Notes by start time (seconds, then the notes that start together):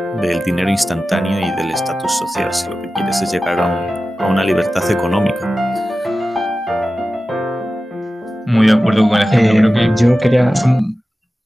Already playing: F3 F4 A4 C5
0.18 A3 C4 F4 D5
0.34 C5
0.49 C3
0.65 F5
0.80 A3 C4 F4
0.96 D5
1.11 G2 A#4 C5 E5
1.42 A#3 C4 G5
1.58 A5
1.73 C3 C5 E5 G5
2.04 A#3 C4 A#5
2.35 F2 C5 F5 A5
2.50 F5
2.66 A3 C4 F4
2.95 C2 G5
3.11 F5
3.27 A3 C4 F4
3.42 G5
3.57 F2 A4 C5 F5
3.88 A3 C4 F4 E5
4.19 C2 A4 C5 F5
4.50 A3 C4 F4 D5
4.66 C5
4.80 F2 F4 A4 C5
5.11 A3 D#4 F4 D5
5.27 C5
5.42 C2
5.57 F5
5.73 A3 D#4 F4
5.90 D5
6.05 A#2 E5
6.20 F5
6.36 A#3 D4 F4 G5
6.67 F2 A#4 D5 F5
6.83 E5
6.97 A#3 D4 F4 F5
7.13 E5
7.29 C3 F4 A4 C5
7.60 A3 C4 F4
7.91 F3
8.22 A3 C4 F4
8.53 C3
8.68 D5
8.83 G3 C4 E4 E5
8.99 F5
9.14 G2 G5
9.30 F5
9.46 G3 C4 E4 E5
9.61 D5
9.76 F2 F4 A4 C5
10.08 A3 C4 D5
10.23 C5
10.38 C2
10.54 F5
10.70 A3 C4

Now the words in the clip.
del dinero instantáneo y del estatus social si lo que quieres es llegar a, un, a una libertad económica. Muy de acuerdo con el ejemplo. creo que eh, yo quería.